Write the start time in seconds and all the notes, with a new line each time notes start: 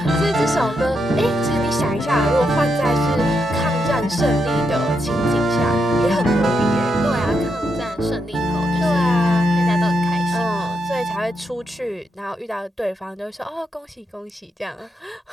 0.05 D2 D3 E3 F3 A3 E4 E5 G5
0.33 D3 A4 F5
0.41 A1 A2 D3 F3 A3 E4
0.59 C3 E5
0.76 D2 D3 F3 A3 E4 F5
0.95 A#2 G4 A#4 D5
1.09 G1 G2 D3 G3 A#3 G4
1.44 D2 D3 G3 A#3 G4
1.79 G1 G2 D3 G3 A#3 G4
1.98 C3 E5
2.06 D3 A4 D5 F5
2.13 D2 D3 F3 A3 F4
2.40 E3 G5
2.47 A1 A2 D3 F3 A3 F4 D5 G5
2.82 D2 D3 F3 A3 F4 A4 D5 F5
3.03 F#1 G1
3.13 G#1
3.17 A1 A2 C#3 E3 A3 E4 C#5 E5 A5
3.50 E1 E2 C#3 E3 A3 E4 C#5 E5 A5
3.84 A1 A2 C#3 E3 A3 E4
4.02 G3 A#5
4.10 F3 A5
4.18 D2 D3 F3 A3 F4 D5 G5
4.45 D3 A4 D5 F5
4.53 A1 A2 D3 F3 A3 F4
4.71 C3 E5
4.87 D2 D3 F3 A3 F4 F5
5.07 G1 A#2 F4 A#4 D5
5.15 G#1 A1
5.23 A#1 A#2 D3 F3 A#3 F4
5.57 F1 F2 D3 F3 A#3 F4
5.91 A#1 A#2 D3 F3 A#3 F4
6.08 G3 A#5
6.17 F3 A5
6.24 G#1 G#2 B2 E3 G#3 B3 G#4 B4 F#5
6.43 B2 G#4 B4 E5
6.58 G#1 G#2 E3 G#3 B3 G#4
6.93 G#1 G#2 E3 G#3 B3 G#4
7.16 F#1 G1
7.22 G#1
7.27 A1 A2 F3 A3 D4 A4
7.62 A1 A2 F3 A3 D4 A4
7.98 A1 A2 E3 A3 C#4 A4
8.32 D2 F3 D4 F4 A4 A5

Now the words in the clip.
所以这首歌，哎，其实你想一下，如果换在是抗战胜利的情景下。也很合理耶。对啊，抗战胜利后就是啊，大家都很开心，嗯，所以才会出去，然后遇到对方就会说哦，恭喜恭喜这样。